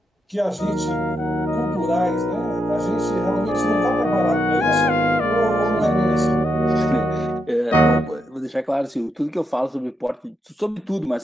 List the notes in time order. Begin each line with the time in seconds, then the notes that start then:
0.58 D#2 F#3 D#4 A#4 D#5
0.88 F5
1.17 F#3 D#4 A#4 F#5
1.47 D#5
1.75 B1 F#3 D#4 A#4
2.05 B4
2.33 A#1 F3 D4 G#4 A#4
2.62 A#4
3.47 F3 D4 G#4 D5
4.03 B1 D#3 D#4 F#4 D#5
4.32 F#5
4.61 G#1 D#3 B3 F4 G#5
4.89 F5
5.20 A#1 G#3 A#3 F4 D5
5.50 D5
5.81 D#2 F#3 A#3 F#4 D5
6.45 F#3 A#3 F#4 D#5
7.71 D#2 F#3 A#3 F#4 D#5